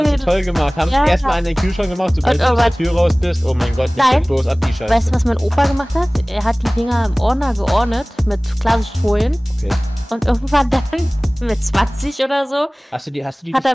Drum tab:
HH |xxoxxxoxxxoxxxox|xxoxxxoxxxoxxxox|xxoxxxoxxxoxxxox|xxoxxxoxxxoxxxox|
SH |xxxxxxxxxxxxxxxx|xxxxxxxxxxxxxxxx|xxxxxxxxxxxxxxxx|xxxxxxxxxxxxxxxx|
CP |----x-------x---|----x-------x---|----x------xx---|----x-------x---|
SD |----o-------o---|----o-------o---|----o-------o---|----o-------o---|
BD |o---o---o---o---|o---o---o---o---|o---o---o---o---|o---o---o---o---|

HH |xxoxxxoxxxoxxxox|xxoxxxoxxxoxxxox|
SH |xxxxxxxxxxxxxxxx|xxxxxxxxxxxxxxxx|
CP |----x-------x---|----x-------x---|
SD |----o-------o---|----o-------o---|
BD |o---o---o---o---|o---o---o---o---|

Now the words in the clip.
Hast du toll gemacht. Haben Ja. erstmal in den Kühlschrank gemacht, sobald Und du aus der Tür raus bist. Oh mein Gott, nicht bloß ab die Scheiße. Weißt du, was mein Opa gemacht hat? Er hat die Dinger im Ordner geordnet mit Klarsichtfolien Okay. und irgendwann dann mit 20 oder so Hast du die, hast du die hat er